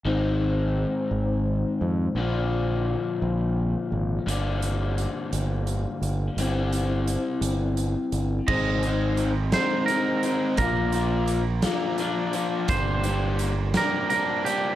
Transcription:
0.05 0.84 G#1 medium
0.05 2.14 G#2 medium
0.05 2.14 D#3 medium
0.05 2.14 G#3 medium
0.05 2.14 C4 medium
0.05 2.15 D#4 medium
1.11 1.63 G#1 medium
1.81 2.07 F2 medium
2.15 2.94 A#1 medium
2.15 4.25 A#2 medium
2.15 4.25 D3 medium
2.15 4.25 F3 medium
2.15 4.26 A#3 medium
2.15 4.29 D4 medium
3.22 3.74 A#1 medium
3.92 4.18 G#1 medium
4.26 5.06 G1 medium
4.26 6.35 G2 medium
4.26 6.36 D3 medium
4.26 6.36 G3 medium
4.26 6.36 A#3 medium
4.26 6.37 D4 medium
4.26 closed hi-hat medium
4.62 closed hi-hat medium
4.98 closed hi-hat soft
5.33 5.85 G1 medium
5.33 closed hi-hat medium
5.67 closed hi-hat soft
6.02 6.28 G1 medium
6.02 closed hi-hat soft
6.37 7.16 G1 medium
6.37 8.47 G3 medium
6.37 8.47 C4 medium
6.37 8.47 E4 medium
6.37 closed hi-hat medium
6.41 8.48 G4 medium
6.73 closed hi-hat soft
7.08 closed hi-hat medium
7.41 7.95 G1 medium
7.41 closed hi-hat medium
7.77 closed hi-hat medium
8.12 8.39 G1 medium
8.12 closed hi-hat soft
8.48 9.54 G#1 medium
8.48 8.83 D#3 medium
8.48 8.84 G#3 medium
8.48 8.84 C4 medium
8.48 8.84 D#4 medium
8.48 9.53 D#5 medium
8.48 kick medium
8.48 crash medium
8.83 9.31 D#3 medium
8.83 9.30 G#3 medium
8.83 9.30 C4 medium
8.83 9.30 D#4 medium
8.83 closed hi-hat soft
9.17 10.58 C4 medium
9.17 closed hi-hat medium
9.52 9.88 D#3 medium
9.52 9.89 G#3 medium
9.52 9.89 C4 medium
9.52 9.89 D#4 medium
9.52 11.62 A#4 medium
9.52 9.85 C5 medium
9.52 snare medium
9.52 closed hi-hat medium
9.86 10.24 D#3 medium
9.86 10.54 A#4 medium
9.86 closed hi-hat medium
9.90 10.23 G#3 medium
9.90 10.23 C4 medium
9.90 10.22 D#4 medium
10.23 10.59 D#3 medium
10.23 10.59 G#3 medium
10.23 10.59 C4 medium
10.23 10.59 D#4 medium
10.23 closed hi-hat medium
10.57 11.64 A#1 medium
10.57 12.34 A#2 medium
10.57 10.94 F3 medium
10.57 10.95 A#3 medium
10.57 10.94 D4 medium
10.57 10.93 F4 medium
10.57 11.95 A#4 medium
10.57 kick medium
10.57 closed hi-hat medium
10.92 11.41 F3 medium
10.92 11.41 A#3 medium
10.92 11.40 D4 medium
10.92 11.40 F4 medium
10.92 closed hi-hat medium
11.26 12.68 A#3 medium
11.26 closed hi-hat medium
11.62 11.98 F3 medium
11.62 11.98 A#3 medium
11.62 11.99 D4 medium
11.62 11.99 F4 medium
11.62 12.69 A#4 medium
11.62 snare loud
11.62 closed hi-hat medium
11.98 12.33 F3 medium
11.98 12.34 A#3 medium
11.98 12.33 D4 medium
11.98 12.33 F4 medium
11.98 closed hi-hat soft
12.33 12.70 F3 medium
12.33 12.70 A#3 medium
12.33 12.70 D4 medium
12.33 12.69 F4 medium
12.33 closed hi-hat medium
12.67 13.75 G1 medium
12.67 14.44 G2 medium
12.67 13.05 G3 medium
12.67 13.77 C5 medium
12.67 kick loud
12.67 closed hi-hat medium
12.71 13.04 A#3 medium
12.71 13.04 D4 medium
12.71 13.04 G4 medium
13.04 13.51 G3 medium
13.04 13.51 A#3 medium
13.04 13.51 D4 medium
13.04 13.51 G4 medium
13.04 closed hi-hat medium
13.39 14.75 A#3 medium
13.39 closed hi-hat medium
13.74 14.10 G3 medium
13.74 14.10 A#3 medium
13.74 14.11 D4 medium
13.74 14.10 G4 medium
13.74 14.75 A#4 medium
13.74 14.08 A#4 medium
13.74 snare loud
13.74 closed hi-hat medium
14.10 14.46 G3 medium
14.10 14.46 A#3 medium
14.10 14.45 D4 medium
14.10 14.46 G4 medium
14.10 14.46 A#4 medium
14.10 closed hi-hat medium
14.45 14.75 G3 medium
14.45 14.75 A#3 medium
14.45 14.75 D4 medium
14.45 14.75 G4 medium
14.45 closed hi-hat medium

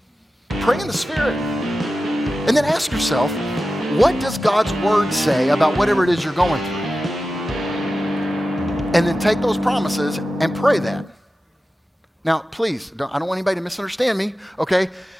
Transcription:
0.51 0.72 G2 medium
0.51 0.73 D3 loud
0.51 0.74 G3 loud
0.51 kick loud
0.51 open hi-hat medium
0.74 0.91 G2 medium
0.74 0.92 D3 medium
0.94 snare loud
0.94 open hi-hat medium
1.17 1.60 D3 medium
1.17 1.61 A3 medium
1.17 1.61 D4 loud
1.17 kick loud
1.38 open hi-hat medium
1.62 1.83 A#2 loud
1.62 1.83 F3 loud
1.62 1.84 A#3 loud
1.80 2.04 G2 medium
1.80 2.03 D3 loud
1.80 snare loud
1.80 open hi-hat medium
1.84 2.04 G3 loud
2.04 2.26 D3 medium
2.04 2.26 A3 medium
2.04 2.27 D4 loud
2.25 2.48 G2 loud
2.25 2.48 D3 medium
2.25 2.49 G3 loud
2.25 kick loud
2.25 open hi-hat medium
2.51 2.68 G2 medium
2.51 2.68 D3 medium
2.69 snare loud
2.69 open hi-hat medium
2.92 3.35 D3 medium
2.92 3.36 A3 loud
2.92 3.37 D4 loud
2.92 kick loud
3.15 open hi-hat medium
3.36 3.57 A#2 loud
3.36 3.58 F3 loud
3.36 3.59 A#3 loud
3.57 3.79 G2 medium
3.57 3.79 D3 medium
3.57 3.80 G3 loud
3.57 snare loud
3.57 open hi-hat medium
3.80 4.00 D3 medium
3.80 4.01 A3 loud
3.80 4.02 D4 loud
4.00 4.22 C3 medium
4.00 4.23 G3 loud
4.00 4.23 C4 loud
4.00 kick loud
4.00 open hi-hat medium
4.23 4.41 C3 medium
4.23 4.41 G3 medium
4.45 snare loud
4.45 open hi-hat medium
4.65 5.09 G3 medium
4.65 5.09 D4 medium
4.65 5.10 G4 loud
4.65 kick loud
4.88 open hi-hat medium
5.09 5.30 D#3 loud
5.09 5.30 A#3 loud
5.09 5.32 D#4 loud
5.31 5.53 C3 loud
5.31 5.51 G3 loud
5.31 5.53 C4 loud
5.31 snare loud
5.31 open hi-hat medium
5.53 5.74 G3 loud
5.53 5.75 D4 loud
5.53 5.76 G4 loud
5.73 5.95 C3 loud
5.73 5.95 G3 loud
5.73 5.97 C4 loud
5.73 kick loud
5.73 open hi-hat medium
5.96 6.14 C3 medium
5.96 6.14 G3 medium
6.18 snare loud
6.18 open hi-hat medium
6.40 6.83 G3 medium
6.40 6.84 D4 medium
6.40 6.84 G4 loud
6.40 kick loud
6.40 crash loud
6.83 7.03 D#3 loud
6.83 7.04 A#3 loud
6.83 7.06 D#4 loud
7.04 7.48 F3 medium
7.04 7.48 C4 loud
7.04 7.49 F4 loud
7.04 snare loud
7.04 open hi-hat medium
7.47 10.97 G2 medium
7.47 10.99 D3 loud
7.47 10.99 G3 loud
7.47 11.00 A#3 loud
7.47 11.00 D4 loud
7.47 kick medium
7.47 crash medium
8.58 mid tom medium
8.68 floor tom medium
8.79 kick medium

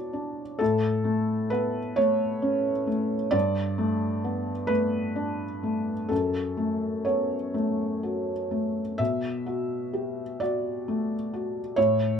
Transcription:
0.00 0.57 B2 medium
0.00 0.13 D4 soft
0.00 0.63 E4 soft
0.00 0.41 F#4 soft
0.00 0.59 D5 medium
0.13 0.60 D4 soft
0.59 3.30 A2 medium
0.59 1.51 A4 medium
1.04 1.78 A3 medium
1.50 1.97 B3 soft
1.50 1.96 B4 medium
1.96 2.70 A3 medium
1.96 2.88 C#5 medium
2.42 3.15 C#4 medium
2.87 3.33 A3 soft
3.31 6.06 G2 medium
3.31 4.69 D5 loud
3.78 4.51 A3 medium
4.24 4.70 B3 soft
4.67 5.44 A3 medium
4.67 6.09 B4 medium
5.16 5.91 D4 medium
5.63 6.10 A3 soft
6.09 8.95 F#2 medium
6.09 7.05 A4 medium
6.57 7.34 A3 soft
7.05 7.54 B3 soft
7.05 8.99 C#5 medium
7.54 8.31 A3 soft
8.03 8.81 F#4 soft
8.51 9.00 A3 soft
8.98 11.73 B2 medium
8.98 10.40 E5 medium
9.46 10.22 F#4 soft
9.93 10.41 G4 soft
10.40 11.15 F#4 medium
10.40 11.76 D5 medium
10.88 11.60 A3 soft
11.34 11.77 F#4 medium
11.76 12.19 A2 medium
11.76 12.19 C#5 medium

